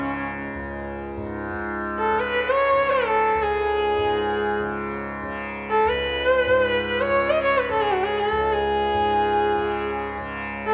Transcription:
0.00 0.54 C#2 medium
0.00 1.17 G#2 medium
0.00 2.12 C#3 medium
0.00 0.23 C#4 medium
0.55 3.35 C#2 medium
1.17 1.51 G#2 medium
1.51 3.98 G#2 medium
1.98 2.20 A4 medium
2.12 2.73 C#3 medium
2.19 2.51 B4 medium
2.49 2.92 C#5 medium
2.73 4.60 C#3 medium
2.90 3.44 A4 medium
3.35 5.84 C#2 medium
3.42 4.56 G#4 medium
3.98 6.46 G#2 medium
4.60 5.23 C#3 soft
5.23 7.08 C#3 medium
5.70 5.89 A4 medium
5.85 8.31 C#2 medium
5.85 7.02 B4 medium
6.47 8.93 G#2 medium
7.00 7.31 C#5 medium
7.08 7.69 C#3 medium
7.30 7.43 D#5 medium
7.44 7.59 C#5 medium
7.58 7.70 B4 medium
7.69 9.55 C#3 medium
7.69 7.82 A4 medium
7.80 7.93 G#4 medium
7.91 8.05 F#4 medium
8.04 8.20 G#4 medium
8.18 8.54 A4 medium
8.31 10.73 C#2 medium
8.52 10.13 G#4 medium
8.94 10.73 G#2 medium
9.55 10.18 C#3 soft
10.18 10.73 C#3 medium
10.66 10.73 A4 medium

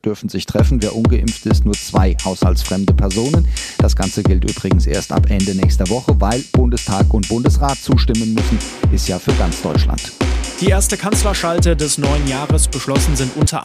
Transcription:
0.59 kick loud
0.82 open hi-hat loud
1.05 kick loud
1.28 open hi-hat loud
1.51 kick loud
1.74 open hi-hat loud
1.96 kick loud
2.19 open hi-hat medium
2.42 kick loud
2.65 open hi-hat loud
2.88 kick loud
3.11 open hi-hat loud
3.25 open hi-hat medium
3.34 kick loud
3.57 open hi-hat loud
3.80 kick loud
4.02 open hi-hat medium
4.25 kick loud
4.48 open hi-hat medium
4.71 kick loud
4.94 open hi-hat medium
5.17 kick loud
5.40 open hi-hat medium
5.63 kick loud
5.86 open hi-hat medium
6.09 kick loud
6.31 open hi-hat medium
6.54 kick loud
6.77 open hi-hat medium
6.92 open hi-hat medium
7.00 kick loud
7.23 open hi-hat medium
7.46 kick loud
7.69 open hi-hat medium
7.92 kick loud
8.15 open hi-hat medium
8.38 kick loud
8.38 snare loud
8.60 open hi-hat medium
8.83 kick loud
9.06 open hi-hat medium
9.29 kick loud
9.29 snare loud
9.52 open hi-hat medium
9.75 kick loud
9.98 open hi-hat loud
10.21 kick loud
10.21 snare loud
10.44 open hi-hat loud
10.58 open hi-hat medium
10.67 kick loud
10.89 open hi-hat loud
11.12 kick loud
11.12 snare loud
11.35 open hi-hat medium
11.58 kick loud
11.81 open hi-hat loud
12.04 kick loud
12.04 snare loud
12.27 open hi-hat loud
12.50 kick loud
12.73 open hi-hat loud
12.96 kick loud
12.96 snare loud
13.18 open hi-hat loud
13.41 kick loud

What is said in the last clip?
dürfen sich treffen. Wer ungeimpft ist, nur zwei haushaltsfremde Personen. Das Ganze gilt übrigens erst ab Ende nächster Woche, weil Bundestag und Bundesrat zustimmen müssen, ist ja für ganz Deutschland. Die erste Kanzlerschalte des neuen Jahres beschlossen sind unter